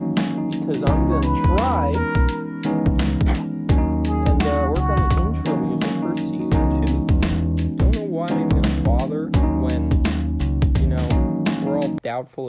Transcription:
Already playing: tine electric piano D#3 E3 F#3 A#3 C#4 D#4
0.17 tine electric piano A#3 C#4, snare, closed hi-hat
0.37 tine electric piano D#4
0.52 closed hi-hat
0.74 tine electric piano D#4 F#4, closed hi-hat
0.87 fingered electric bass C#2, tine electric piano E3 G#3 B3 C#4 D#4, kick, closed hi-hat, maracas
1.09 muted trumpet C#5
1.23 muted trumpet B4, closed hi-hat, maracas
1.44 fingered electric bass E2, kick, closed hi-hat
1.58 snare, closed hi-hat, maracas
1.92 muted trumpet A#4, closed hi-hat, maracas
2.15 fingered electric bass B1, kick, closed hi-hat
2.28 closed hi-hat, maracas
2.63 tine electric piano D#3 G#3 B3 C#4 D#4, closed hi-hat, maracas
2.70 tine electric piano E3
2.86 fingered electric bass C#2, kick
2.99 snare, closed hi-hat, maracas
3.21 kick
3.34 closed hi-hat, maracas
3.69 fingered electric bass D#2, tine electric piano D#3 F#3 A#3 C#4 D4, kick, closed hi-hat, maracas
3.78 tine electric piano D#4
4.05 muted trumpet G#4, closed hi-hat, maracas
4.26 kick, closed hi-hat
4.39 muted trumpet F#4, snare, closed hi-hat, maracas
4.75 fingered electric bass C#2, muted trumpet F#4, closed hi-hat, maracas
4.97 kick, closed hi-hat
5.10 fingered electric bass D#2, kick, closed hi-hat, maracas
5.45 tine electric piano D#3 E3 A#3 C#4 D#4, closed hi-hat, maracas
5.52 tine electric piano F#3
5.81 tine electric piano A#3 C#4, snare, closed hi-hat, maracas
6.02 tine electric piano D#4
6.17 closed hi-hat, maracas
6.39 tine electric piano D#4 F#4
6.52 fingered electric bass C#2, tine electric piano E3 G#3 B3 C#4 D#4, kick, closed hi-hat, maracas
6.87 closed hi-hat, maracas
7.09 fingered electric bass E2, kick, closed hi-hat
7.23 snare, closed hi-hat, maracas
7.57 closed hi-hat, maracas
7.80 fingered electric bass B1, kick, closed hi-hat
7.93 closed hi-hat, maracas
8.28 tine electric piano D#3 G#3 B3 C#4 D#4, closed hi-hat, maracas
8.35 tine electric piano E3
8.51 fingered electric bass C#2, kick
8.63 snare, closed hi-hat, maracas
8.85 kick
8.99 closed hi-hat, maracas
9.34 fingered electric bass D#2, tine electric piano D#3 F#3 A#3 C#4 D4, kick, closed hi-hat, maracas
9.43 tine electric piano D#4
9.70 closed hi-hat, maracas
9.91 kick, closed hi-hat
10.04 snare, closed hi-hat, maracas
10.40 fingered electric bass C#2, closed hi-hat, maracas
10.62 kick, closed hi-hat
10.75 fingered electric bass D#2, kick, closed hi-hat, maracas
10.98 snare
11.09 tine electric piano D#3 E3 A#3 C#4 D#4, kick, closed hi-hat, maracas
11.16 tine electric piano F#3
11.46 tine electric piano A#3 C#4, snare, closed hi-hat, maracas
11.67 tine electric piano D#4
11.81 closed hi-hat, maracas

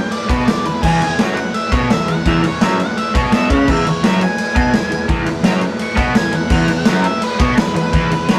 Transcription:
Already playing: lead electric guitar G5
0.11 transistor combo organ G#4 B4 E5, lead electric guitar D5, ride
0.29 overdriven electric guitar B2 B3, lead electric guitar B4, kick, ride
0.45 overdriven electric guitar E2, transistor combo organ G#4 B4 E5, lead electric guitar D5, snare, ride
0.65 overdriven electric guitar E2, lead electric guitar B4, ride
0.82 overdriven electric guitar E2 E3, lead electric guitar G#4, transistor combo organ G#4 B4 E5, kick, crash
1.02 overdriven electric guitar E2, ride
1.17 overdriven electric guitar F#2 F#3, transistor combo organ G#4 B4 E5, snare, ride
1.35 lead electric guitar F#5, ride
1.54 transistor combo organ G#4 B4 E5, lead electric guitar E5, ride
1.72 overdriven electric guitar B2 B3, lead electric guitar C#5, kick, ride
1.88 overdriven electric guitar E2, transistor combo organ G#4 B4 E5, snare, ride
1.93 lead electric guitar E5
2.08 overdriven electric guitar E2, lead electric guitar F#5, ride
2.26 overdriven electric guitar E2 E3, transistor combo organ G#4 B4 E5, lead electric guitar E5, kick, ride
2.44 overdriven electric guitar E2, lead electric guitar C#5, ride
2.59 overdriven electric guitar F#2 F#3, transistor combo organ G#4 B4 E5, lead electric guitar E5, snare, ride
2.80 lead electric guitar F#5, ride
2.95 transistor combo organ G#4 B4 E5, lead electric guitar E5, ride
3.15 overdriven electric guitar B2 B3, lead electric guitar C#5, kick, ride
3.31 overdriven electric guitar B2 B3, transistor combo organ G#4 B4 E5, lead electric guitar E5, snare, ride
3.49 overdriven electric guitar C#3 C#4, lead electric guitar F#5, kick, ride
3.68 overdriven electric guitar E2 E3, transistor combo organ G#4 B4 E5, lead electric guitar E5, kick, crash
3.86 overdriven electric guitar E2, lead electric guitar C#5, ride
4.03 overdriven electric guitar F#2 F#3, transistor combo organ G#4 B4 E5, lead electric guitar E5, snare, ride
4.21 lead electric guitar G#5, ride
4.38 transistor combo organ G#4 B4 E5, ride
4.55 overdriven electric guitar B2 B3, kick, ride
4.73 overdriven electric guitar E2, transistor combo organ G#4 B4 E5, snare, ride
4.91 overdriven electric guitar E2, ride
5.08 overdriven electric guitar E2 E3, transistor combo organ G#4 B4 E5, kick, ride
5.26 overdriven electric guitar E2, ride
5.43 overdriven electric guitar F#2 F#3, transistor combo organ G#4 B4 E5, snare, ride
5.61 ride
5.79 transistor combo organ G#4 B4 E5, lead electric guitar C#6, ride
5.96 overdriven electric guitar B2 B3, lead electric guitar B5, kick, ride
6.14 overdriven electric guitar E2, transistor combo organ G#4 B4 E5, lead electric guitar G#5, snare, ride
6.33 overdriven electric guitar E2, lead electric guitar F#5, ride
6.50 overdriven electric guitar E2 E3, transistor combo organ G#4 B4 E5, kick, crash
6.68 overdriven electric guitar E2, ride
6.86 overdriven electric guitar F#2 F#3, transistor combo organ G#4 B4 E5, snare, ride
7.04 lead electric guitar E5, ride
7.22 transistor combo organ G#4 B4 E5, lead electric guitar B4, ride
7.40 overdriven electric guitar B2 B3, lead electric guitar C#5, kick, ride
7.58 overdriven electric guitar E2, transistor combo organ G#4 B4, lead electric guitar B4, snare, ride
7.62 transistor combo organ E5
7.75 overdriven electric guitar E2, lead electric guitar B4, ride
7.93 overdriven electric guitar E2 E3, transistor combo organ G#4 B4 E5, kick, ride
8.11 overdriven electric guitar E2, ride
8.28 overdriven electric guitar F#2 F#3, transistor combo organ G#4 B4 E5, snare, ride

